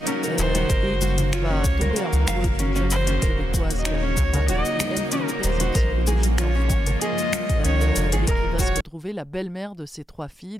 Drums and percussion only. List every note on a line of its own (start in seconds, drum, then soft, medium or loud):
0.07 closed hi-hat medium
0.07 shaker soft
0.23 high bongo soft
0.23 shaker soft
0.38 closed hi-hat soft
0.38 shaker medium
0.55 closed hi-hat soft
0.55 high bongo soft
0.55 high conga medium
0.55 shaker soft
0.70 kick loud
0.70 closed hi-hat medium
0.70 shaker soft
1.01 high conga medium
1.01 shaker medium
1.18 closed hi-hat soft
1.18 low conga medium
1.18 shaker soft
1.33 finger snap medium
1.33 closed hi-hat medium
1.33 shaker soft
1.64 kick loud
1.64 closed hi-hat soft
1.64 shaker medium
1.81 closed hi-hat soft
1.81 low conga loud
1.81 shaker soft
1.96 closed hi-hat soft
1.96 shaker soft
2.13 shaker soft
2.27 finger snap medium
2.27 closed hi-hat soft
2.27 high conga medium
2.27 shaker medium
2.44 kick loud
2.44 closed hi-hat soft
2.44 shaker soft
2.59 closed hi-hat medium
2.59 shaker soft
2.76 shaker soft
2.91 closed hi-hat soft
2.91 shaker medium
3.07 closed hi-hat medium
3.07 high bongo medium
3.07 shaker soft
3.22 kick loud
3.22 closed hi-hat medium
3.22 shaker soft
3.54 kick medium
3.54 shaker medium
3.70 closed hi-hat soft
3.70 shaker soft
3.85 finger snap medium
3.85 closed hi-hat medium
3.85 shaker soft
4.17 kick loud
4.17 closed hi-hat soft
4.17 shaker medium
4.33 closed hi-hat soft
4.33 low conga loud
4.33 shaker soft
4.48 closed hi-hat medium
4.48 shaker soft
4.65 shaker soft
4.80 finger snap medium
4.80 closed hi-hat soft
4.80 high bongo soft
4.80 high conga medium
4.80 shaker medium
4.96 closed hi-hat soft
4.96 high conga medium
4.96 shaker soft
5.12 closed hi-hat medium
5.12 shaker soft
5.28 high bongo soft
5.28 shaker soft
5.43 closed hi-hat soft
5.43 shaker medium
5.60 closed hi-hat medium
5.60 high bongo medium
5.60 high conga medium
5.60 shaker soft
5.75 kick loud
5.75 closed hi-hat medium
5.75 shaker soft
6.07 high conga medium
6.07 shaker medium
6.23 closed hi-hat soft
6.23 shaker soft
6.38 finger snap medium
6.38 closed hi-hat medium
6.38 shaker soft
6.70 kick loud
6.70 closed hi-hat soft
6.70 shaker medium
6.86 closed hi-hat soft
6.86 low conga medium
6.86 shaker soft
7.02 closed hi-hat medium
7.02 shaker soft
7.18 shaker soft
7.33 finger snap medium
7.33 closed hi-hat soft
7.33 high conga medium
7.33 shaker medium
7.49 kick loud
7.49 closed hi-hat soft
7.49 shaker soft
7.65 closed hi-hat medium
7.65 shaker soft
7.81 shaker soft
7.96 closed hi-hat soft
7.96 shaker medium
8.12 closed hi-hat medium
8.12 high bongo medium
8.12 shaker soft
8.27 kick loud
8.27 closed hi-hat medium
8.27 shaker soft
8.59 kick medium
8.59 shaker medium
8.76 closed hi-hat soft
8.76 shaker soft